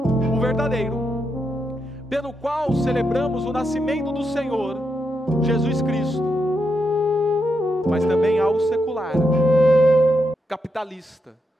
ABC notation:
X:1
M:6/8
L:1/16
Q:3/8=46
K:Fphr
V:1 name="French horn"
=A,4 B,2 C2 z4 | F4 E2 D2 C4 | B,2 C2 G2 A4 B G | =A4- A z c6 |]
V:2 name="Grand piano" clef=bass
[C,,F,=A,E]12 | [D,,F,B,D]12 | [E,,G,C]12 | [F,,F,C]6 [E,,F,=A,C]6 |]